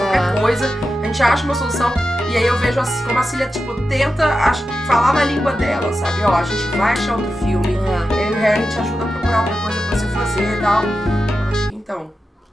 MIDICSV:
0, 0, Header, 1, 7, 480
1, 0, Start_track
1, 0, Key_signature, -6, "minor"
1, 0, Tempo, 455235
1, 1345, Time_signature, 4, 2, 24, 8
1, 12340, End_track
2, 0, Start_track
2, 0, Title_t, "Muted trumpet"
2, 0, Program_c, 0, 59
2, 0, Note_on_c, 0, 74, 94
2, 162, Note_off_c, 0, 74, 0
2, 169, Note_on_c, 0, 70, 85
2, 428, Note_on_c, 0, 71, 94
2, 444, Note_off_c, 0, 70, 0
2, 642, Note_off_c, 0, 71, 0
2, 649, Note_on_c, 0, 66, 97
2, 786, Note_off_c, 0, 66, 0
2, 1378, Note_on_c, 0, 66, 75
2, 1585, Note_off_c, 0, 66, 0
2, 1597, Note_on_c, 0, 70, 84
2, 1861, Note_on_c, 0, 73, 94
2, 1876, Note_off_c, 0, 70, 0
2, 2062, Note_off_c, 0, 73, 0
2, 2069, Note_on_c, 0, 77, 104
2, 2338, Note_on_c, 0, 75, 90
2, 2354, Note_off_c, 0, 77, 0
2, 2546, Note_off_c, 0, 75, 0
2, 2552, Note_on_c, 0, 73, 94
2, 2804, Note_on_c, 0, 71, 81
2, 2820, Note_off_c, 0, 73, 0
2, 3034, Note_on_c, 0, 70, 82
2, 3050, Note_off_c, 0, 71, 0
2, 3296, Note_on_c, 0, 68, 79
2, 3311, Note_off_c, 0, 70, 0
2, 3505, Note_off_c, 0, 68, 0
2, 3511, Note_on_c, 0, 65, 83
2, 3652, Note_off_c, 0, 65, 0
2, 4952, Note_on_c, 0, 68, 93
2, 5204, Note_on_c, 0, 70, 83
2, 5220, Note_off_c, 0, 68, 0
2, 5415, Note_off_c, 0, 70, 0
2, 5422, Note_on_c, 0, 73, 102
2, 5687, Note_on_c, 0, 71, 84
2, 5702, Note_off_c, 0, 73, 0
2, 5894, Note_on_c, 0, 70, 88
2, 5910, Note_off_c, 0, 71, 0
2, 6136, Note_off_c, 0, 70, 0
2, 6374, Note_on_c, 0, 68, 95
2, 6634, Note_on_c, 0, 70, 83
2, 6650, Note_off_c, 0, 68, 0
2, 6839, Note_off_c, 0, 70, 0
2, 6845, Note_on_c, 0, 71, 112
2, 7115, Note_on_c, 0, 70, 91
2, 7131, Note_off_c, 0, 71, 0
2, 7322, Note_off_c, 0, 70, 0
2, 7328, Note_on_c, 0, 68, 92
2, 7475, Note_off_c, 0, 68, 0
2, 8555, Note_on_c, 0, 75, 93
2, 8785, Note_on_c, 0, 72, 94
2, 8800, Note_off_c, 0, 75, 0
2, 9041, Note_on_c, 0, 73, 98
2, 9057, Note_off_c, 0, 72, 0
2, 9267, Note_off_c, 0, 73, 0
2, 9273, Note_on_c, 0, 65, 49
2, 9442, Note_off_c, 0, 65, 0
2, 9529, Note_on_c, 0, 70, 81
2, 9742, Note_off_c, 0, 70, 0
2, 9748, Note_on_c, 0, 73, 93
2, 10008, Note_on_c, 0, 75, 100
2, 10023, Note_off_c, 0, 73, 0
2, 10217, Note_off_c, 0, 75, 0
2, 10223, Note_on_c, 0, 73, 102
2, 10482, Note_on_c, 0, 71, 88
2, 10498, Note_off_c, 0, 73, 0
2, 10706, Note_on_c, 0, 70, 91
2, 10722, Note_off_c, 0, 71, 0
2, 10968, Note_on_c, 0, 68, 84
2, 10984, Note_off_c, 0, 70, 0
2, 11182, Note_on_c, 0, 66, 94
2, 11198, Note_off_c, 0, 68, 0
2, 11438, Note_on_c, 0, 65, 79
2, 11454, Note_off_c, 0, 66, 0
2, 11669, Note_on_c, 0, 63, 89
2, 11684, Note_off_c, 0, 65, 0
2, 11922, Note_on_c, 0, 65, 80
2, 11938, Note_off_c, 0, 63, 0
2, 12150, Note_off_c, 0, 65, 0
2, 12156, Note_on_c, 0, 68, 102
2, 12297, Note_off_c, 0, 68, 0
2, 12340, End_track
3, 0, Start_track
3, 0, Title_t, "Cuban tres"
3, 0, Program_c, 1, 25
3, 0, Note_on_c, 1, 68, 67
3, 369, Note_off_c, 1, 68, 0
3, 385, Note_on_c, 1, 75, 71
3, 619, Note_off_c, 1, 75, 0
3, 623, Note_on_c, 1, 68, 78
3, 1089, Note_off_c, 1, 68, 0
3, 1102, Note_on_c, 1, 61, 80
3, 1569, Note_off_c, 1, 61, 0
3, 1580, Note_on_c, 1, 70, 81
3, 2047, Note_off_c, 1, 70, 0
3, 2059, Note_on_c, 1, 77, 77
3, 2294, Note_off_c, 1, 77, 0
3, 2300, Note_on_c, 1, 68, 69
3, 2534, Note_off_c, 1, 68, 0
3, 2544, Note_on_c, 1, 71, 76
3, 3008, Note_off_c, 1, 71, 0
3, 3019, Note_on_c, 1, 68, 75
3, 3253, Note_off_c, 1, 68, 0
3, 3256, Note_on_c, 1, 65, 82
3, 3724, Note_off_c, 1, 65, 0
3, 3739, Note_on_c, 1, 68, 70
3, 4205, Note_off_c, 1, 68, 0
3, 4216, Note_on_c, 1, 75, 67
3, 4451, Note_off_c, 1, 75, 0
3, 4451, Note_on_c, 1, 68, 73
3, 4920, Note_off_c, 1, 68, 0
3, 4935, Note_on_c, 1, 61, 77
3, 5402, Note_off_c, 1, 61, 0
3, 5414, Note_on_c, 1, 70, 78
3, 5881, Note_off_c, 1, 70, 0
3, 5893, Note_on_c, 1, 77, 78
3, 6128, Note_off_c, 1, 77, 0
3, 6133, Note_on_c, 1, 68, 72
3, 6368, Note_off_c, 1, 68, 0
3, 6378, Note_on_c, 1, 71, 76
3, 6843, Note_off_c, 1, 71, 0
3, 6856, Note_on_c, 1, 68, 74
3, 7090, Note_off_c, 1, 68, 0
3, 7096, Note_on_c, 1, 65, 78
3, 7562, Note_off_c, 1, 65, 0
3, 7580, Note_on_c, 1, 68, 69
3, 8044, Note_off_c, 1, 68, 0
3, 8059, Note_on_c, 1, 75, 74
3, 8291, Note_off_c, 1, 75, 0
3, 8293, Note_on_c, 1, 68, 68
3, 8761, Note_off_c, 1, 68, 0
3, 8776, Note_on_c, 1, 61, 92
3, 9243, Note_off_c, 1, 61, 0
3, 9258, Note_on_c, 1, 70, 74
3, 9725, Note_off_c, 1, 70, 0
3, 9733, Note_on_c, 1, 77, 73
3, 9969, Note_off_c, 1, 77, 0
3, 9977, Note_on_c, 1, 68, 72
3, 10210, Note_off_c, 1, 68, 0
3, 10215, Note_on_c, 1, 71, 74
3, 10683, Note_off_c, 1, 71, 0
3, 10698, Note_on_c, 1, 68, 74
3, 10932, Note_off_c, 1, 68, 0
3, 10936, Note_on_c, 1, 65, 80
3, 11405, Note_off_c, 1, 65, 0
3, 11412, Note_on_c, 1, 68, 66
3, 11883, Note_off_c, 1, 68, 0
3, 11896, Note_on_c, 1, 75, 67
3, 12132, Note_off_c, 1, 75, 0
3, 12136, Note_on_c, 1, 68, 68
3, 12340, Note_off_c, 1, 68, 0
3, 12340, End_track
4, 0, Start_track
4, 0, Title_t, "Nylon-string guitar"
4, 0, Program_c, 2, 24
4, 5170, Note_on_c, 2, 51, 68
4, 5178, Note_on_c, 2, 58, 68
4, 5187, Note_on_c, 2, 61, 75
4, 5193, Note_on_c, 2, 66, 77
4, 5393, Note_off_c, 2, 66, 0
4, 5404, Note_off_c, 2, 51, 0
4, 5405, Note_on_c, 2, 66, 69
4, 5407, Note_off_c, 2, 61, 0
4, 5409, Note_off_c, 2, 58, 0
4, 5419, Note_on_c, 2, 61, 55
4, 5428, Note_on_c, 2, 58, 52
4, 5642, Note_off_c, 2, 66, 0
4, 5649, Note_off_c, 2, 58, 0
4, 5649, Note_off_c, 2, 61, 0
4, 5651, Note_on_c, 2, 51, 50
4, 5661, Note_on_c, 2, 58, 54
4, 5668, Note_on_c, 2, 61, 52
4, 5672, Note_on_c, 2, 66, 56
4, 5879, Note_off_c, 2, 66, 0
4, 5885, Note_off_c, 2, 51, 0
4, 5890, Note_off_c, 2, 58, 0
4, 5890, Note_off_c, 2, 61, 0
4, 5892, Note_on_c, 2, 66, 63
4, 5902, Note_on_c, 2, 61, 68
4, 5911, Note_on_c, 2, 58, 54
4, 6125, Note_off_c, 2, 66, 0
4, 6131, Note_off_c, 2, 61, 0
4, 6134, Note_off_c, 2, 58, 0
4, 6615, Note_on_c, 2, 51, 55
4, 6623, Note_on_c, 2, 56, 52
4, 6632, Note_on_c, 2, 63, 57
4, 6636, Note_on_c, 2, 65, 61
4, 7084, Note_off_c, 2, 51, 0
4, 7085, Note_off_c, 2, 56, 0
4, 7089, Note_on_c, 2, 53, 63
4, 7095, Note_off_c, 2, 63, 0
4, 7097, Note_off_c, 2, 65, 0
4, 7098, Note_on_c, 2, 56, 71
4, 7103, Note_on_c, 2, 62, 69
4, 7112, Note_on_c, 2, 65, 85
4, 7323, Note_off_c, 2, 65, 0
4, 7324, Note_off_c, 2, 53, 0
4, 7328, Note_off_c, 2, 56, 0
4, 7331, Note_off_c, 2, 62, 0
4, 7336, Note_on_c, 2, 65, 64
4, 7346, Note_on_c, 2, 62, 65
4, 7358, Note_on_c, 2, 56, 52
4, 7567, Note_off_c, 2, 65, 0
4, 7572, Note_off_c, 2, 62, 0
4, 7573, Note_off_c, 2, 56, 0
4, 7577, Note_on_c, 2, 53, 52
4, 7586, Note_on_c, 2, 56, 47
4, 7591, Note_on_c, 2, 62, 60
4, 7599, Note_on_c, 2, 65, 57
4, 7803, Note_off_c, 2, 65, 0
4, 7808, Note_off_c, 2, 53, 0
4, 7812, Note_off_c, 2, 56, 0
4, 7815, Note_off_c, 2, 62, 0
4, 7816, Note_on_c, 2, 65, 67
4, 7829, Note_on_c, 2, 62, 60
4, 7838, Note_on_c, 2, 56, 50
4, 8047, Note_off_c, 2, 65, 0
4, 8054, Note_off_c, 2, 62, 0
4, 8058, Note_off_c, 2, 56, 0
4, 8533, Note_on_c, 2, 54, 50
4, 8540, Note_on_c, 2, 59, 58
4, 8550, Note_on_c, 2, 63, 56
4, 8554, Note_on_c, 2, 68, 58
4, 9006, Note_off_c, 2, 54, 0
4, 9010, Note_off_c, 2, 59, 0
4, 9010, Note_on_c, 2, 51, 72
4, 9015, Note_off_c, 2, 63, 0
4, 9016, Note_off_c, 2, 68, 0
4, 9021, Note_on_c, 2, 58, 71
4, 9027, Note_on_c, 2, 61, 73
4, 9031, Note_on_c, 2, 66, 75
4, 9243, Note_off_c, 2, 66, 0
4, 9245, Note_off_c, 2, 51, 0
4, 9250, Note_off_c, 2, 58, 0
4, 9253, Note_off_c, 2, 61, 0
4, 9255, Note_on_c, 2, 66, 71
4, 9270, Note_on_c, 2, 61, 65
4, 9276, Note_on_c, 2, 58, 50
4, 9487, Note_off_c, 2, 66, 0
4, 9494, Note_off_c, 2, 58, 0
4, 9495, Note_off_c, 2, 61, 0
4, 9497, Note_on_c, 2, 51, 51
4, 9506, Note_on_c, 2, 58, 52
4, 9514, Note_on_c, 2, 61, 51
4, 9519, Note_on_c, 2, 66, 57
4, 9722, Note_off_c, 2, 66, 0
4, 9728, Note_off_c, 2, 51, 0
4, 9733, Note_off_c, 2, 58, 0
4, 9735, Note_off_c, 2, 61, 0
4, 9735, Note_on_c, 2, 66, 61
4, 9748, Note_on_c, 2, 61, 68
4, 9758, Note_on_c, 2, 58, 60
4, 9968, Note_off_c, 2, 66, 0
4, 9974, Note_off_c, 2, 61, 0
4, 9978, Note_off_c, 2, 58, 0
4, 10456, Note_on_c, 2, 51, 51
4, 10466, Note_on_c, 2, 56, 61
4, 10472, Note_on_c, 2, 63, 59
4, 10478, Note_on_c, 2, 65, 58
4, 10929, Note_off_c, 2, 51, 0
4, 10934, Note_off_c, 2, 56, 0
4, 10937, Note_off_c, 2, 63, 0
4, 10938, Note_on_c, 2, 53, 66
4, 10940, Note_off_c, 2, 65, 0
4, 10946, Note_on_c, 2, 56, 77
4, 10954, Note_on_c, 2, 62, 75
4, 10963, Note_on_c, 2, 65, 70
4, 11167, Note_off_c, 2, 65, 0
4, 11170, Note_off_c, 2, 53, 0
4, 11174, Note_off_c, 2, 56, 0
4, 11178, Note_off_c, 2, 62, 0
4, 11180, Note_on_c, 2, 65, 67
4, 11192, Note_on_c, 2, 62, 55
4, 11200, Note_on_c, 2, 56, 49
4, 11411, Note_off_c, 2, 65, 0
4, 11413, Note_off_c, 2, 56, 0
4, 11417, Note_off_c, 2, 62, 0
4, 11420, Note_on_c, 2, 53, 52
4, 11425, Note_on_c, 2, 56, 53
4, 11436, Note_on_c, 2, 62, 55
4, 11442, Note_on_c, 2, 65, 63
4, 11651, Note_off_c, 2, 53, 0
4, 11651, Note_off_c, 2, 65, 0
4, 11654, Note_off_c, 2, 56, 0
4, 11660, Note_off_c, 2, 62, 0
4, 11664, Note_on_c, 2, 65, 67
4, 11673, Note_on_c, 2, 62, 63
4, 11685, Note_on_c, 2, 56, 59
4, 11894, Note_off_c, 2, 65, 0
4, 11898, Note_off_c, 2, 62, 0
4, 11904, Note_off_c, 2, 56, 0
4, 12340, End_track
5, 0, Start_track
5, 0, Title_t, "Upright bass"
5, 0, Program_c, 3, 32
5, 149, Note_on_c, 3, 32, 91
5, 825, Note_off_c, 3, 32, 0
5, 862, Note_on_c, 3, 39, 81
5, 1996, Note_off_c, 3, 39, 0
5, 2064, Note_on_c, 3, 41, 98
5, 2740, Note_off_c, 3, 41, 0
5, 2780, Note_on_c, 3, 34, 86
5, 3913, Note_off_c, 3, 34, 0
5, 3977, Note_on_c, 3, 32, 88
5, 4655, Note_off_c, 3, 32, 0
5, 4699, Note_on_c, 3, 39, 84
5, 5832, Note_off_c, 3, 39, 0
5, 5898, Note_on_c, 3, 41, 100
5, 6576, Note_off_c, 3, 41, 0
5, 6615, Note_on_c, 3, 34, 76
5, 7750, Note_off_c, 3, 34, 0
5, 7819, Note_on_c, 3, 32, 93
5, 8496, Note_off_c, 3, 32, 0
5, 8537, Note_on_c, 3, 39, 85
5, 9672, Note_off_c, 3, 39, 0
5, 9737, Note_on_c, 3, 41, 94
5, 10417, Note_off_c, 3, 41, 0
5, 10461, Note_on_c, 3, 34, 84
5, 11596, Note_off_c, 3, 34, 0
5, 11656, Note_on_c, 3, 32, 97
5, 12338, Note_off_c, 3, 32, 0
5, 12340, End_track
6, 0, Start_track
6, 0, Title_t, "Muted nylon-string guitar strokes"
6, 6133, Note_on_c, 9, 29, 62
6, 6239, Note_off_c, 9, 29, 0
6, 8057, Note_on_c, 9, 29, 64
6, 8162, Note_off_c, 9, 29, 0
6, 9973, Note_on_c, 9, 29, 58
6, 10079, Note_off_c, 9, 29, 0
6, 11900, Note_on_c, 9, 29, 63
6, 12006, Note_off_c, 9, 29, 0
6, 12340, End_track
7, 0, Start_track
7, 0, Title_t, "Drums"
7, 151, Note_on_c, 9, 60, 35
7, 256, Note_off_c, 9, 60, 0
7, 388, Note_on_c, 9, 60, 73
7, 493, Note_off_c, 9, 60, 0
7, 871, Note_on_c, 9, 60, 63
7, 871, Note_on_c, 9, 61, 87
7, 977, Note_off_c, 9, 60, 0
7, 977, Note_off_c, 9, 61, 0
7, 1110, Note_on_c, 9, 60, 34
7, 1216, Note_off_c, 9, 60, 0
7, 1348, Note_on_c, 9, 60, 70
7, 1454, Note_off_c, 9, 60, 0
7, 1834, Note_on_c, 9, 60, 58
7, 1940, Note_off_c, 9, 60, 0
7, 2308, Note_on_c, 9, 60, 74
7, 2413, Note_off_c, 9, 60, 0
7, 2784, Note_on_c, 9, 60, 71
7, 2784, Note_on_c, 9, 61, 79
7, 2889, Note_off_c, 9, 60, 0
7, 2889, Note_off_c, 9, 61, 0
7, 3267, Note_on_c, 9, 60, 70
7, 3373, Note_off_c, 9, 60, 0
7, 3510, Note_on_c, 9, 60, 35
7, 3616, Note_off_c, 9, 60, 0
7, 3749, Note_on_c, 9, 60, 53
7, 3855, Note_off_c, 9, 60, 0
7, 3984, Note_on_c, 9, 60, 34
7, 4089, Note_off_c, 9, 60, 0
7, 4225, Note_on_c, 9, 60, 73
7, 4330, Note_off_c, 9, 60, 0
7, 4706, Note_on_c, 9, 60, 68
7, 4706, Note_on_c, 9, 61, 83
7, 4812, Note_off_c, 9, 60, 0
7, 4812, Note_off_c, 9, 61, 0
7, 4945, Note_on_c, 9, 60, 32
7, 5051, Note_off_c, 9, 60, 0
7, 5184, Note_on_c, 9, 60, 74
7, 5289, Note_off_c, 9, 60, 0
7, 5660, Note_on_c, 9, 60, 61
7, 5765, Note_off_c, 9, 60, 0
7, 6139, Note_on_c, 9, 60, 66
7, 6245, Note_off_c, 9, 60, 0
7, 6618, Note_on_c, 9, 60, 68
7, 6618, Note_on_c, 9, 61, 82
7, 6724, Note_off_c, 9, 60, 0
7, 6724, Note_off_c, 9, 61, 0
7, 7093, Note_on_c, 9, 60, 72
7, 7198, Note_off_c, 9, 60, 0
7, 7332, Note_on_c, 9, 60, 33
7, 7437, Note_off_c, 9, 60, 0
7, 7572, Note_on_c, 9, 60, 55
7, 7678, Note_off_c, 9, 60, 0
7, 7819, Note_on_c, 9, 60, 34
7, 7924, Note_off_c, 9, 60, 0
7, 8060, Note_on_c, 9, 60, 72
7, 8165, Note_off_c, 9, 60, 0
7, 8544, Note_on_c, 9, 60, 74
7, 8544, Note_on_c, 9, 61, 87
7, 8650, Note_off_c, 9, 60, 0
7, 8650, Note_off_c, 9, 61, 0
7, 8787, Note_on_c, 9, 60, 35
7, 8893, Note_off_c, 9, 60, 0
7, 9022, Note_on_c, 9, 60, 80
7, 9127, Note_off_c, 9, 60, 0
7, 9503, Note_on_c, 9, 60, 57
7, 9609, Note_off_c, 9, 60, 0
7, 9980, Note_on_c, 9, 60, 72
7, 10086, Note_off_c, 9, 60, 0
7, 10460, Note_on_c, 9, 60, 68
7, 10460, Note_on_c, 9, 61, 90
7, 10565, Note_off_c, 9, 60, 0
7, 10565, Note_off_c, 9, 61, 0
7, 10944, Note_on_c, 9, 60, 69
7, 11050, Note_off_c, 9, 60, 0
7, 11179, Note_on_c, 9, 60, 34
7, 11285, Note_off_c, 9, 60, 0
7, 11420, Note_on_c, 9, 60, 57
7, 11525, Note_off_c, 9, 60, 0
7, 11661, Note_on_c, 9, 60, 34
7, 11767, Note_off_c, 9, 60, 0
7, 11900, Note_on_c, 9, 60, 75
7, 12005, Note_off_c, 9, 60, 0
7, 12340, End_track
0, 0, End_of_file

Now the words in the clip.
qualquer coisa, a gente acha uma solução. E aí eu vejo como a Cília, tipo, tenta falar na língua dela, sabe? Ó, a gente vai achar outro filme. É. Eu e o Harry, a gente ajuda a procurar outra coisa pra você fazer e tal. Ela fica, então.